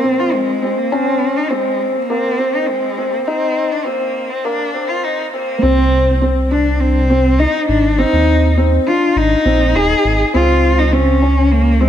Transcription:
0.00 0.55 A#1 loud
0.00 0.21 C4 loud
0.00 0.51 C4 medium
0.19 0.36 F4 medium
0.34 0.79 G#3 medium
0.62 0.86 C4 medium
0.78 0.94 A#3 medium
0.92 2.75 C#2 medium
0.92 1.38 C4 loud
0.92 1.39 C#4 loud
1.37 1.53 D#4 medium
1.51 1.97 G#3 medium
1.51 1.98 C4 medium
1.95 2.12 A#3 medium
2.10 2.33 A#3 medium
2.10 2.56 C4 loud
2.39 2.86 C4 medium
2.55 2.70 D#4 medium
2.69 3.14 G#3 medium
2.98 3.34 D#2 loud
2.98 3.22 C4 medium
3.12 3.27 A#3 medium
3.27 3.73 C4 loud
3.27 3.75 D#4 loud
3.42 4.08 A#1 medium
3.72 3.88 D4 medium
3.86 4.32 A#3 medium
3.86 4.33 C4 medium
4.30 4.46 C4 medium
4.45 4.65 D#2 medium
4.45 4.69 A#3 loud
4.45 4.90 D4 loud
4.74 5.03 F2 loud
4.74 5.21 C4 medium
4.89 5.05 F4 medium
5.04 5.23 A#1 loud
5.04 5.32 D#4 medium
5.32 5.53 D#2 loud
5.32 5.64 A#3 loud
5.32 5.57 C4 medium
5.62 7.46 C2 loud
5.62 6.21 C4 loud
5.62 6.10 C4 medium
6.22 6.45 C4 medium
6.50 6.81 D4 medium
6.50 6.98 D4 medium
6.80 7.41 C4 loud
7.10 7.34 C4 medium
7.39 7.68 D#4 loud
7.39 7.87 D#4 medium
7.68 8.05 G#1 loud
7.68 8.00 D4 loud
7.98 8.45 C4 loud
7.98 8.57 D#4 loud
8.13 8.78 D#2 medium
8.57 8.81 C4 medium
8.87 9.34 D4 medium
8.87 9.18 F4 loud
9.16 9.35 G#1 medium
9.16 9.77 D#4 loud
9.45 9.74 A#1 loud
9.45 9.69 C4 medium
9.75 9.94 D#1 medium
9.75 10.22 D#4 medium
9.75 10.19 G#4 loud
10.04 10.24 G#1 loud
10.34 11.89 C#2 loud
10.34 10.81 C4 medium
10.34 10.80 F4 loud
10.78 10.95 D#4 loud
10.93 11.16 C4 medium
10.93 11.53 C#4 loud
11.22 11.69 C#4 medium
11.52 11.83 A#3 loud
11.81 11.89 G#3 loud
11.81 11.89 C4 medium

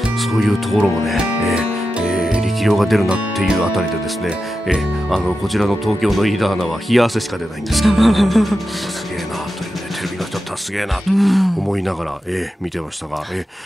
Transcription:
0.03 2.28 A#2 medium
0.03 2.29 D3 medium
0.03 2.29 G3 medium
0.03 2.27 A#3 medium
0.03 2.29 A#3 medium
0.03 2.34 A#3 loud
0.03 1.15 G4 loud
0.03 2.29 A#4 loud
0.03 kick loud
0.03 ride medium
0.42 ride medium
0.80 1.53 G4 medium
0.80 1.17 A#4 soft
0.80 1.17 D5 medium
0.80 ride medium
1.18 1.91 G3 medium
1.18 1.57 G4 loud
1.18 1.92 A#4 medium
1.18 1.92 D5 medium
1.18 kick medium
1.18 snare medium
1.18 ride medium
1.56 1.92 F#4 medium
1.56 ride medium
1.93 2.30 E4 medium
1.93 2.30 G4 medium
1.93 2.30 A#4 medium
1.93 2.31 D5 medium
1.93 ride medium
2.31 4.68 A2 loud
2.31 4.69 C#3 medium
2.31 4.69 E3 medium
2.31 7.66 A3 medium
2.31 4.68 A3 medium
2.31 4.73 A3 loud
2.31 4.69 E4 medium
2.31 3.10 E4 medium
2.31 kick medium
2.31 ride medium
2.70 ride medium
3.09 3.50 C#4 medium
3.09 3.47 E4 medium
3.09 3.48 A4 medium
3.09 3.48 C#5 medium
3.09 ride medium
3.48 4.27 E4 medium
3.48 4.30 E4 medium
3.48 4.28 A4 medium
3.48 4.27 C#5 medium
3.48 kick medium
3.48 snare loud
3.48 ride medium
3.88 ride medium
4.29 4.70 E4 medium
4.29 4.73 E4 medium
4.29 4.71 A4 soft
4.29 4.71 C#5 medium
4.29 ride medium
4.71 7.67 D2 medium
4.71 7.67 D3 medium
4.71 7.68 D3 medium
4.71 5.63 F#3 medium
4.71 7.68 F#3 medium
4.71 7.68 F#4 medium
4.71 7.11 F#4 medium
4.71 kick loud
4.71 ride medium
5.16 ride medium
5.61 6.12 D3 medium
5.61 6.08 D4 medium
5.61 6.08 F#4 medium
5.61 6.09 A4 medium
5.61 ride soft
6.09 7.14 F#3 loud
6.09 7.10 D4 medium
6.09 7.11 F#4 soft
6.09 7.11 A4 medium
6.09 kick medium
6.09 snare medium
6.09 ride medium
6.60 ride soft
7.13 7.69 D4 soft
7.13 7.69 F#4 soft
7.13 7.69 A4 medium
7.13 ride medium
7.56 11.04 D2 medium
7.63 11.07 A2 medium
7.69 11.11 D2 medium
7.69 11.11 D3 medium
7.69 11.11 F#3 medium
7.69 11.10 A3 medium
7.69 11.12 D4 medium
7.69 11.11 F#4 medium
7.69 kick medium
7.69 crash medium
7.78 11.14 F#3 medium
7.85 11.16 A3 medium
8.30 snare soft
8.44 snare soft
8.59 snare soft
8.74 snare soft
8.88 snare soft
9.03 snare soft
9.18 snare medium
9.33 snare medium
9.47 snare medium
9.61 snare medium
9.75 snare medium
9.90 snare medium
10.05 snare medium
10.20 snare medium
10.34 snare medium
10.91 kick loud
10.91 crash medium

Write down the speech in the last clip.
そういうところもね、えーえー、力量が出るなっていうあたりでですね、えー、あのこちらの東京の飯田アナは冷や汗しか出ないんですけどすげえなというねテレビの人ってすげえなと思いながら、えー、見てましたが、えー、